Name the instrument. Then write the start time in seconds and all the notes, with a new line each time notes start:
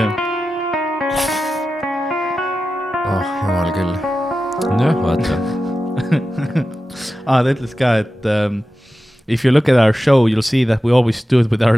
clean electric guitar
Already playing: F#4
0.18 F4
0.73 D#4
1.01 C#4
1.28 D#4
1.83 C#4
2.11 F4
2.38 F#4
2.94 F4
3.21 C#4
3.48 D#4
4.04 C#4
4.31 F4
4.58 F#3 A#3
4.66 C#4 F#4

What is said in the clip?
yeah.. oh jumal küll. nojah, vaata. ah, ta ütles ka, et um, if you look at our show, you will see that we always stood with our